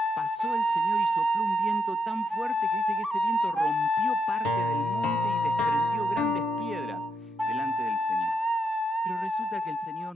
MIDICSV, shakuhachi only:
0, 0, Header, 1, 2, 480
1, 0, Start_track
1, 0, Tempo, 500000
1, 9709, End_track
2, 0, Start_track
2, 0, Title_t, "Shakuhachi"
2, 0, Program_c, 0, 77
2, 0, Note_on_c, 0, 81, 80
2, 329, Note_off_c, 0, 81, 0
2, 373, Note_on_c, 0, 81, 90
2, 489, Note_off_c, 0, 81, 0
2, 489, Note_on_c, 0, 82, 90
2, 2184, Note_off_c, 0, 82, 0
2, 2207, Note_on_c, 0, 81, 85
2, 2917, Note_on_c, 0, 86, 61
2, 2932, Note_off_c, 0, 81, 0
2, 2989, Note_on_c, 0, 82, 88
2, 3003, Note_off_c, 0, 86, 0
2, 3403, Note_off_c, 0, 82, 0
2, 3409, Note_on_c, 0, 81, 82
2, 4273, Note_on_c, 0, 82, 81
2, 4288, Note_off_c, 0, 81, 0
2, 6775, Note_off_c, 0, 82, 0
2, 7094, Note_on_c, 0, 81, 82
2, 8064, Note_off_c, 0, 81, 0
2, 8064, Note_on_c, 0, 82, 82
2, 8265, Note_off_c, 0, 82, 0
2, 8265, Note_on_c, 0, 81, 82
2, 8601, Note_off_c, 0, 81, 0
2, 8601, Note_on_c, 0, 82, 82
2, 8803, Note_off_c, 0, 82, 0
2, 8803, Note_on_c, 0, 81, 82
2, 9709, Note_off_c, 0, 81, 0
2, 9709, End_track
0, 0, End_of_file